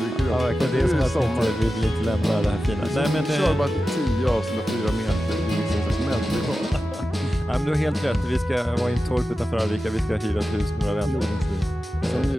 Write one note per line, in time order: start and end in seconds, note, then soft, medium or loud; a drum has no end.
0.00 0.18 B3 soft
0.00 0.15 C#4 medium
0.00 0.19 E4 medium
0.00 0.22 F#4 medium
0.00 0.19 G#4 medium
0.19 0.45 E2 loud
0.19 0.39 E3 medium
0.19 0.40 B3 medium
0.19 3.41 C#4 medium
0.19 0.39 C#4 medium
0.19 3.42 E4 medium
0.19 3.41 G#4 medium
0.19 0.60 G#4 medium
0.19 0.37 G#4 medium
0.19 0.40 C#5 medium
0.19 kick loud
0.19 ride medium
0.19 tambourine soft
0.39 0.59 B3 soft
0.39 0.60 C#4 medium
0.39 0.60 G#4 medium
0.39 0.59 B4 medium
0.39 ride medium
0.39 tambourine medium
0.50 0.59 E2 medium
0.60 0.80 E3 medium
0.60 0.78 E3 medium
0.60 0.81 B3 medium
0.60 0.80 C#4 medium
0.60 0.78 G#4 medium
0.60 1.04 B4 medium
0.60 0.99 B4 medium
0.60 snare loud
0.60 ride medium
0.60 tambourine medium
0.80 1.58 E2 medium
0.80 1.00 B3 soft
0.80 1.01 C#4 soft
0.80 1.01 G#4 medium
0.80 kick loud
0.80 ride medium
0.80 tambourine soft
1.00 1.21 E3 medium
1.00 1.22 B3 medium
1.00 1.21 C#4 medium
1.00 1.21 E4 medium
1.00 1.19 G#4 medium
1.00 1.43 C#5 loud
1.00 kick loud
1.00 ride medium
1.00 tambourine soft
1.20 1.41 B3 soft
1.20 1.41 C#4 soft
1.20 1.42 E4 medium
1.20 1.41 G#4 medium
1.20 ride medium
1.20 tambourine medium
1.41 1.62 E3 medium
1.41 1.62 B3 medium
1.41 1.63 C#4 medium
1.41 1.61 G#4 medium
1.41 1.62 B4 medium
1.41 1.81 B4 medium
1.41 snare loud
1.41 ride medium
1.41 tambourine loud
1.61 1.82 B3 soft
1.61 1.83 C#4 medium
1.61 1.83 F#4 medium
1.61 1.83 G#4 medium
1.61 1.83 A4 medium
1.61 kick loud
1.61 open hi-hat medium
1.61 ride medium
1.61 tambourine medium
1.83 2.09 E2 medium
1.83 2.03 E3 medium
1.83 2.03 B3 medium
1.83 2.03 C#4 medium
1.83 2.02 G#4 medium
1.83 2.03 C#5 loud
1.83 kick loud
1.83 hi-hat pedal medium
1.83 ride medium
1.83 tambourine soft
2.03 2.23 B3 soft
2.03 2.24 C#4 medium
2.03 2.23 G#4 medium
2.03 2.24 B4 medium
2.03 ride medium
2.03 tambourine medium
2.13 2.22 E2 medium
2.23 2.45 E3 medium
2.23 2.44 E3 medium
2.23 2.44 B3 medium
2.23 2.44 C#4 medium
2.23 2.81 E4 medium
2.23 2.42 G#4 loud
2.23 snare loud
2.23 ride medium
2.23 tambourine medium
2.43 3.21 E2 medium
2.43 2.64 B3 soft
2.43 2.65 C#4 soft
2.43 2.65 F#4 medium
2.43 2.64 G#4 medium
2.43 kick medium
2.43 ride medium
2.43 tambourine soft
2.64 2.84 E3 medium
2.64 2.85 B3 medium
2.64 2.84 C#4 medium
2.64 3.04 G#4 loud
2.64 2.82 G#4 medium
2.64 kick loud
2.64 ride medium
2.64 tambourine soft
2.84 3.04 B3 soft
2.84 3.04 C#4 medium
2.84 3.05 E4 medium
2.84 3.04 G#4 medium
2.84 ride medium
2.84 tambourine medium
3.04 3.25 E3 medium
3.04 3.25 B3 medium
3.04 3.24 C#4 medium
3.04 3.41 G#4 medium
3.04 3.23 G#4 medium
3.04 3.25 B4 medium
3.04 snare loud
3.04 ride medium
3.04 tambourine loud
3.24 3.45 B3 soft
3.24 3.44 C#4 soft
3.24 3.46 E4 medium
3.24 3.45 G#4 medium
3.24 open hi-hat medium
3.24 ride medium
3.24 tambourine medium
3.42 3.71 F#2 medium
3.42 3.66 F#3 medium
3.42 3.66 C#4 medium
3.42 3.85 A4 loud
3.46 4.65 E4 medium
3.46 3.66 E4 medium
3.46 4.65 F#4 medium
3.46 3.64 A4 medium
3.46 4.66 A4 medium
3.46 3.66 C#5 medium
3.46 kick loud
3.46 hi-hat pedal medium
3.46 ride medium
3.65 3.86 C#4 soft
3.65 3.86 E4 medium
3.65 3.87 G#4 medium
3.65 3.86 A4 medium
3.65 3.86 B4 medium
3.65 ride medium
3.65 tambourine medium
3.77 3.85 F#2 medium
3.84 4.06 F#3 medium
3.84 4.03 F#3 medium
3.84 4.07 C#4 medium
3.84 4.07 E4 medium
3.84 4.24 B4 loud
3.84 4.25 B4 medium
3.84 snare loud
3.84 ride medium
3.84 tambourine medium
3.88 4.25 F#4 medium
3.88 4.05 A4 medium
4.07 4.84 F#2 medium
4.07 4.27 C#4 soft
4.07 4.27 E4 medium
4.07 4.27 A4 medium
4.07 kick medium
4.07 ride medium
4.07 tambourine soft
4.25 4.47 F#3 medium
4.25 4.48 C#4 medium
4.25 4.46 E4 medium
4.25 4.47 F#4 medium
4.25 4.64 C#5 loud
4.25 kick medium
4.25 ride medium
4.25 tambourine soft
4.29 4.46 A4 medium
4.47 4.66 C#4 soft
4.47 4.67 E4 soft
4.47 4.68 F#4 medium
4.47 4.67 A4 medium
4.47 ride medium
4.47 tambourine medium
4.64 4.88 F#3 medium
4.64 4.88 C#4 medium
4.64 5.07 E4 soft
4.64 5.08 F#4 soft
4.64 5.08 A4 medium
4.64 5.08 B4 medium
4.64 4.88 B4 medium
4.64 snare loud
4.64 ride medium
4.64 tambourine loud
4.68 4.88 E4 medium
4.68 4.88 F#4 medium
4.68 4.87 A4 medium
4.87 5.08 C#4 soft
4.87 5.08 E4 soft
4.87 5.09 F#4 medium
4.87 5.08 A4 medium
4.87 kick loud
4.87 open hi-hat medium
4.87 ride medium
4.87 tambourine medium
5.06 5.34 E2 loud
5.06 5.28 E3 medium
5.06 5.29 G#3 medium
5.06 5.29 B3 medium
5.06 6.68 C#4 medium
5.06 6.68 E4 medium
5.06 5.29 E4 medium
5.06 6.68 G#4 medium
5.06 5.28 G#4 medium
5.06 6.50 C#5 loud
5.06 5.27 C#5 medium
5.06 kick loud
5.06 snare medium
5.28 5.48 B3 soft
5.28 5.48 E4 soft
5.28 5.49 G#4 soft
5.28 5.49 B4 medium
5.28 5.49 C#5 medium
5.28 snare medium
5.28 tambourine medium
5.39 5.47 E2 loud
5.48 5.69 E3 medium
5.48 5.66 E3 medium
5.48 5.69 G#3 medium
5.48 5.69 B3 medium
5.48 5.69 E4 medium
5.48 5.67 G#4 loud
5.48 5.68 G#4 medium
5.48 5.67 C#5 medium
5.48 snare medium
5.48 tambourine medium
5.68 6.47 E2 medium
5.68 5.88 B3 soft
5.68 5.89 E4 soft
5.68 5.90 F#4 medium
5.68 5.89 G#4 medium
5.68 5.89 C#5 medium
5.68 snare medium
5.89 6.10 B3 medium
5.89 6.10 E4 medium
5.89 6.09 G#4 medium
5.89 6.08 C#5 medium
5.89 kick medium
5.89 snare medium
5.89 tambourine soft
6.00 snare medium
6.09 6.30 B3 medium
6.09 6.30 E4 medium
6.09 6.30 G#4 medium
6.09 6.31 G#4 medium
6.09 6.30 C#5 medium
6.09 snare medium
6.09 tambourine medium
6.21 snare medium
6.30 6.51 E3 medium
6.30 6.51 G#3 medium
6.30 6.51 B3 medium
6.30 6.71 C#4 medium
6.30 6.52 E4 medium
6.30 6.51 G#4 loud
6.30 6.51 B4 medium
6.30 6.50 C#5 loud
6.30 snare loud
6.30 tambourine loud
6.42 snare medium
6.51 6.73 B3 medium
6.51 6.72 D#4 medium
6.51 6.73 E4 soft
6.51 6.72 G#4 medium
6.51 6.71 C#5 medium
6.51 snare loud
6.51 tambourine medium
6.62 snare medium
6.71 6.89 E2 medium
6.71 7.13 E4 medium
6.71 kick loud
6.71 closed hi-hat medium
6.93 closed hi-hat medium
7.03 7.11 E2 medium
7.12 7.30 F#2 medium
7.12 7.52 G#4 medium
7.12 snare medium
7.12 closed hi-hat medium
7.33 7.50 E2 medium
7.33 kick medium
7.33 closed hi-hat medium
7.52 7.75 E3 medium
7.52 7.94 G#4 loud
7.52 kick medium
7.52 closed hi-hat medium
7.74 7.94 E2 medium
7.74 closed hi-hat medium
7.92 8.12 F#2 medium
7.92 8.32 B4 medium
7.92 snare loud
7.92 closed hi-hat medium
8.14 8.32 E2 medium
8.14 kick loud
8.14 open hi-hat medium
8.32 8.53 E2 medium
8.32 8.72 B4 loud
8.32 kick medium
8.32 closed hi-hat medium
8.57 closed hi-hat medium
8.65 8.74 E2 medium
8.74 8.93 F#2 medium
8.74 8.96 G#4 medium
8.74 snare loud
8.74 closed hi-hat medium
8.94 9.14 E2 medium
8.94 9.38 F#4 medium
8.94 kick medium
8.94 closed hi-hat medium
9.17 9.34 E3 loud
9.17 kick medium
9.17 closed hi-hat medium
9.37 9.55 E2 medium
9.37 9.57 E4 medium
9.37 closed hi-hat medium
9.57 9.78 F#2 medium
9.57 9.76 E4 medium
9.57 snare loud
9.57 closed hi-hat medium
9.77 9.95 E2 medium
9.77 9.98 E4 medium
9.77 open hi-hat medium
9.97 10.16 D#2 medium
9.97 10.17 F#4 medium
9.97 kick loud
9.97 closed hi-hat medium
10.18 10.37 F#4 medium
10.18 closed hi-hat medium
10.29 10.38 D#2 medium
10.38 10.57 E2 medium
10.38 10.58 G#4 medium
10.38 snare loud
10.38 closed hi-hat medium
10.58 10.77 D#2 medium
10.58 10.78 G#4 medium
10.58 kick medium
10.58 closed hi-hat medium
10.79 11.02 D#3 medium
10.79 11.21 G#4 loud
10.79 kick medium
10.79 closed hi-hat medium
11.01 11.18 D#2 medium
11.01 closed hi-hat medium
11.20 11.38 E2 medium
11.20 11.42 B4 medium
11.20 snare loud
11.20 closed hi-hat medium
11.40 11.59 D#2 medium
11.40 11.62 G#4 medium
11.40 kick loud
11.40 open hi-hat medium
11.61 11.80 D#2 medium
11.61 12.04 F#4 medium
11.61 kick loud
11.61 closed hi-hat medium
11.83 closed hi-hat medium
11.93 12.02 D#2 loud
12.02 12.20 E2 medium
12.02 12.31 G#4 medium
12.02 snare medium
12.02 closed hi-hat medium
12.23 12.36 D#2 medium
12.23 kick medium
12.23 closed hi-hat medium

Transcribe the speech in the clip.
dyker upp. Ja, verkligen. Det är som att vi, sommar. inte, vi vill inte lämna Ja. det här fina. Det är som, Nej, men, vi kör eh, bara tio avsnitt av fyra meter i liksom en slags medleyfart. men du har helt rätt. Vi ska vara i en torp utanför Arvika. Vi ska hyra ett hus med några vänner. Jordens vi. Sen blir